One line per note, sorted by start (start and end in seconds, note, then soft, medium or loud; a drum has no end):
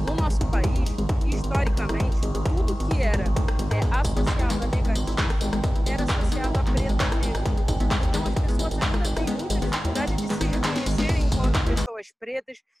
0.00 11.08 G#2 medium
0.00 11.08 D#3 medium
0.07 0.15 G#1 medium
0.07 cross-stick medium
0.07 closed hi-hat medium
0.18 0.27 G#3 medium
0.18 kick loud
0.18 closed hi-hat medium
0.30 0.33 G#3 loud
0.30 closed hi-hat medium
0.41 0.50 G#1 loud
0.41 0.44 D#4 medium
0.41 kick medium
0.41 open hi-hat loud
0.53 0.61 G#1 medium
0.53 0.61 E4 medium
0.53 closed hi-hat medium
0.64 0.69 G#3 medium
0.64 kick loud
0.64 closed hi-hat medium
0.76 0.84 D#2 medium
0.76 closed hi-hat medium
0.86 0.95 G#3 medium
0.86 open hi-hat loud
0.98 1.06 G#1 medium
0.98 1.01 G#3 loud
0.98 closed hi-hat medium
1.09 1.13 D#4 medium
1.09 kick loud
1.09 closed hi-hat medium
1.21 1.29 E4 medium
1.21 closed hi-hat medium
1.32 1.41 G#1 loud
1.32 1.38 G#3 medium
1.32 open hi-hat loud
1.44 1.52 G#1 medium
1.44 closed hi-hat medium
1.54 1.63 G#3 medium
1.54 kick loud
1.54 closed hi-hat medium
1.66 1.70 G#3 loud
1.66 cross-stick medium
1.66 closed hi-hat medium
1.77 1.86 G#1 medium
1.77 1.81 D#4 medium
1.77 open hi-hat loud
1.89 1.97 G#1 medium
1.89 1.97 E4 medium
1.89 cross-stick medium
1.89 closed hi-hat medium
2.00 2.06 G#3 medium
2.00 kick loud
2.00 closed hi-hat medium
2.12 closed hi-hat medium
2.23 2.32 G#1 medium
2.23 2.31 G#3 medium
2.23 open hi-hat loud
2.35 2.43 G#1 medium
2.35 2.38 G#3 loud
2.35 closed hi-hat medium
2.45 2.49 D#4 medium
2.45 kick loud
2.45 closed hi-hat medium
2.57 2.65 D#2 medium
2.57 2.65 E4 medium
2.57 closed hi-hat soft
2.68 2.74 G#3 medium
2.68 open hi-hat loud
2.80 2.88 G#1 medium
2.80 closed hi-hat medium
2.91 2.99 G#3 medium
2.91 kick loud
2.91 closed hi-hat medium
3.03 3.06 G#3 loud
3.03 closed hi-hat medium
3.14 3.22 G#1 medium
3.14 3.19 G#3 medium
3.14 kick medium
3.14 cross-stick medium
3.14 open hi-hat loud
3.26 3.34 G#1 medium
3.26 3.29 G#3 medium
3.26 closed hi-hat soft
3.36 3.42 A3 loud
3.36 kick loud
3.36 closed hi-hat medium
3.48 cross-stick loud
3.48 closed hi-hat medium
3.59 3.68 G#1 medium
3.59 3.63 G#3 medium
3.59 open hi-hat medium
3.71 3.79 G#2 medium
3.71 3.76 G#4 medium
3.71 cross-stick medium
3.71 closed hi-hat medium
3.82 3.97 D#3 medium
3.82 3.97 G#3 medium
3.82 3.88 G#3 medium
3.82 3.97 B3 loud
3.82 kick loud
3.82 closed hi-hat medium
3.82 tambourine soft
3.94 closed hi-hat soft
3.94 tambourine soft
4.05 4.13 G#1 medium
4.05 4.13 G#3 medium
4.05 kick medium
4.05 open hi-hat loud
4.05 tambourine medium
4.16 4.24 G#1 medium
4.16 4.25 D#3 medium
4.16 4.25 G#3 medium
4.16 4.20 G#3 loud
4.16 4.25 B3 loud
4.16 closed hi-hat medium
4.16 tambourine soft
4.27 4.31 D#4 medium
4.27 kick loud
4.27 clap loud
4.27 closed hi-hat medium
4.27 tambourine soft
4.39 4.47 D#2 medium
4.39 4.47 E4 medium
4.39 closed hi-hat soft
4.39 tambourine soft
4.50 4.65 D#3 medium
4.50 4.65 G#3 medium
4.50 4.56 G#3 medium
4.50 4.65 B3 loud
4.50 clap soft
4.50 open hi-hat medium
4.50 tambourine medium
4.62 4.70 G#1 medium
4.62 closed hi-hat medium
4.62 tambourine soft
4.73 4.81 G#3 medium
4.73 kick loud
4.73 closed hi-hat medium
4.73 tambourine soft
4.85 4.94 D#3 medium
4.85 4.94 G#3 medium
4.85 4.88 G#3 loud
4.85 4.94 B3 loud
4.85 closed hi-hat medium
4.85 tambourine soft
4.95 5.04 G#1 medium
4.95 4.99 D#4 medium
4.95 open hi-hat loud
4.95 tambourine medium
5.07 5.15 G#1 medium
5.07 5.15 E4 medium
5.07 closed hi-hat soft
5.07 tambourine soft
5.18 5.28 D#3 medium
5.18 5.28 G#3 medium
5.18 5.24 G#3 medium
5.18 5.28 B3 medium
5.18 kick loud
5.18 clap loud
5.18 closed hi-hat medium
5.18 tambourine soft
5.30 cross-stick medium
5.30 closed hi-hat medium
5.30 tambourine soft
5.41 5.50 G#1 medium
5.41 5.49 G#3 medium
5.41 open hi-hat medium
5.41 tambourine medium
5.53 5.61 G#1 medium
5.53 5.56 G#3 loud
5.53 cross-stick medium
5.53 closed hi-hat medium
5.53 tambourine soft
5.64 5.79 D#3 medium
5.64 5.79 G#3 medium
5.64 5.79 B3 loud
5.64 5.67 D#4 medium
5.64 kick loud
5.64 closed hi-hat medium
5.64 tambourine soft
5.76 5.83 E4 medium
5.76 closed hi-hat medium
5.76 tambourine soft
5.86 5.95 G#1 medium
5.86 5.92 G#3 medium
5.86 open hi-hat loud
5.86 tambourine medium
5.98 6.06 G#1 medium
5.98 6.07 D#3 medium
5.98 6.07 G#3 medium
5.98 6.07 B3 loud
5.98 closed hi-hat soft
5.98 tambourine soft
6.09 6.18 G#3 medium
6.09 kick loud
6.09 clap loud
6.09 closed hi-hat medium
6.09 tambourine soft
6.21 6.29 D#2 medium
6.21 6.24 G#3 loud
6.21 closed hi-hat soft
6.21 tambourine soft
6.32 6.47 D#3 medium
6.32 6.47 G#3 medium
6.32 6.47 B3 loud
6.32 6.35 D#4 medium
6.32 open hi-hat medium
6.32 tambourine medium
6.44 6.52 G#1 medium
6.44 6.51 E4 medium
6.44 closed hi-hat soft
6.44 tambourine soft
6.54 6.60 G#3 medium
6.54 kick loud
6.54 closed hi-hat medium
6.54 tambourine soft
6.66 6.75 D#3 medium
6.66 6.75 G#3 medium
6.66 6.75 B3 loud
6.66 clap soft
6.66 closed hi-hat soft
6.66 tambourine soft
6.77 6.86 G#1 loud
6.77 6.86 G#3 medium
6.77 kick medium
6.77 open hi-hat loud
6.77 tambourine medium
6.89 6.97 G#1 medium
6.89 6.92 G#3 loud
6.89 closed hi-hat soft
6.89 tambourine soft
7.00 7.10 D#3 medium
7.00 7.10 G#3 medium
7.00 7.10 B3 loud
7.00 7.03 D#4 medium
7.00 kick loud
7.00 clap loud
7.00 closed hi-hat medium
7.00 tambourine soft
7.12 7.20 E4 medium
7.12 cross-stick medium
7.12 closed hi-hat soft
7.12 tambourine soft
7.23 7.32 G#1 medium
7.23 7.28 G#3 medium
7.23 open hi-hat medium
7.23 tambourine medium
7.35 7.43 G#1 medium
7.35 cross-stick medium
7.35 closed hi-hat soft
7.35 tambourine soft
7.45 7.61 D#3 medium
7.45 7.54 G#3 medium
7.45 7.61 G#3 medium
7.45 7.61 B3 loud
7.45 kick loud
7.45 closed hi-hat medium
7.45 tambourine soft
7.57 7.60 G#3 loud
7.57 closed hi-hat medium
7.57 tambourine soft
7.68 7.77 G#1 medium
7.68 7.72 D#4 medium
7.68 kick medium
7.68 open hi-hat loud
7.68 tambourine medium
7.80 7.88 G#1 medium
7.80 7.89 D#3 medium
7.80 7.89 G#3 medium
7.80 7.89 B3 loud
7.80 7.88 E4 medium
7.80 closed hi-hat medium
7.80 tambourine soft
7.91 7.97 G#3 medium
7.91 kick loud
7.91 clap loud
7.91 closed hi-hat medium
7.91 tambourine soft
8.03 8.11 D#2 medium
8.03 closed hi-hat medium
8.03 tambourine soft
8.14 8.29 D#3 medium
8.14 8.22 G#3 medium
8.14 8.29 G#3 medium
8.14 8.29 B3 loud
8.14 clap soft
8.14 open hi-hat medium
8.14 tambourine medium
8.26 8.34 G#1 medium
8.26 8.29 G#3 loud
8.26 closed hi-hat medium
8.26 tambourine soft
8.36 8.40 D#4 medium
8.36 kick loud
8.36 closed hi-hat medium
8.36 tambourine soft
8.48 8.57 D#3 medium
8.48 8.57 G#3 medium
8.48 8.57 B3 loud
8.48 8.56 E4 medium
8.48 closed hi-hat medium
8.48 tambourine soft
8.59 8.68 G#1 medium
8.59 8.65 G#3 medium
8.59 open hi-hat loud
8.59 tambourine medium
8.71 8.79 G#1 medium
8.71 closed hi-hat medium
8.71 tambourine soft
8.82 8.92 D#3 medium
8.82 8.90 G#3 medium
8.82 8.92 G#3 medium
8.82 8.92 B3 medium
8.82 kick loud
8.82 clap loud
8.82 closed hi-hat medium
8.82 tambourine soft
8.94 8.97 G#3 loud
8.94 cross-stick medium
8.94 closed hi-hat medium
8.94 tambourine soft
9.04 9.13 G#1 medium
9.04 9.08 D#4 medium
9.04 open hi-hat medium
9.04 tambourine medium
9.16 9.24 G#1 medium
9.16 9.24 E4 medium
9.16 cross-stick medium
9.16 closed hi-hat medium
9.16 tambourine soft
9.27 9.43 D#3 medium
9.27 9.43 G#3 medium
9.27 9.33 G#3 medium
9.27 9.43 B3 loud
9.27 closed hi-hat medium
9.27 tambourine soft
9.39 closed hi-hat medium
9.39 tambourine soft
9.50 9.59 G#1 loud
9.50 9.58 G#3 medium
9.50 open hi-hat loud
9.50 tambourine medium
9.62 9.70 G#1 medium
9.62 9.71 D#3 medium
9.62 9.65 G#3 loud
9.62 9.71 G#3 medium
9.62 9.71 B3 loud
9.62 closed hi-hat medium
9.62 tambourine soft
9.73 9.76 D#4 medium
9.73 clap loud
9.73 closed hi-hat medium
9.73 tambourine soft
9.85 9.93 D#2 medium
9.85 9.92 E4 medium
9.85 closed hi-hat medium
9.85 tambourine soft
9.95 10.11 D#3 medium
9.95 10.01 G#3 medium
9.95 10.11 G#3 medium
9.95 10.11 B3 loud
9.95 open hi-hat medium
9.95 tambourine medium
10.07 10.15 G#1 medium
10.07 closed hi-hat medium
10.07 tambourine soft
10.18 10.27 G#3 medium
10.18 closed hi-hat medium
10.18 tambourine soft
10.30 10.39 D#3 medium
10.30 10.33 G#3 loud
10.30 10.39 G#3 medium
10.30 10.39 B3 loud
10.30 clap soft
10.30 closed hi-hat medium
10.30 tambourine soft
10.41 10.50 G#1 medium
10.41 10.51 D#3 medium
10.41 10.51 G#3 medium
10.41 10.51 B3 loud
10.41 10.44 D#4 medium
10.41 cross-stick medium
10.41 open hi-hat loud
10.41 tambourine medium
10.53 10.61 G#1 medium
10.53 10.62 D#3 medium
10.53 10.62 G#3 medium
10.53 10.62 B3 medium
10.53 10.61 E4 medium
10.53 closed hi-hat medium
10.53 tambourine soft
10.64 10.79 D#3 loud
10.64 10.79 G#3 medium
10.64 10.69 G#3 medium
10.64 10.79 B3 loud
10.64 snare medium
10.64 clap loud
10.64 closed hi-hat medium
10.64 tambourine soft
10.76 snare medium
10.76 closed hi-hat medium
10.76 tambourine soft
10.86 10.95 G#1 medium
10.86 10.95 G#3 medium
10.86 open hi-hat medium
10.86 tambourine medium
10.98 11.06 G#1 medium
10.98 11.08 D#3 medium
10.98 11.01 G#3 loud
10.98 11.08 G#3 medium
10.98 11.08 B3 medium
10.98 snare medium
10.98 closed hi-hat medium
10.98 tambourine soft
11.09 11.86 G#2 medium
11.09 11.24 D#3 loud
11.09 11.86 D#3 medium
11.09 11.15 G#3 medium
11.09 11.24 G#3 medium
11.09 11.24 B3 loud
11.09 kick loud
11.09 closed hi-hat medium
11.09 crash loud
11.09 tambourine soft
11.09 impact medium
11.21 closed hi-hat medium
11.21 tambourine soft
11.32 11.41 G#1 loud
11.32 11.40 G#3 medium
11.32 kick medium
11.32 open hi-hat loud
11.32 tambourine medium
11.44 11.52 G#1 medium
11.44 11.53 D#3 loud
11.44 11.53 G#3 medium
11.44 11.47 G#3 loud
11.44 11.53 B3 loud
11.44 closed hi-hat medium
11.44 tambourine soft
11.54 11.58 D#4 medium
11.54 kick loud
11.54 clap loud
11.54 closed hi-hat medium
11.54 tambourine soft
11.67 11.74 D#2 medium
11.67 11.74 E4 medium
11.67 closed hi-hat medium
11.67 tambourine soft
11.77 11.86 D#3 medium
11.77 11.83 G#3 medium
11.77 11.86 G#3 medium
11.77 11.86 B3 loud
11.77 clap soft
11.77 open hi-hat loud
11.77 tambourine medium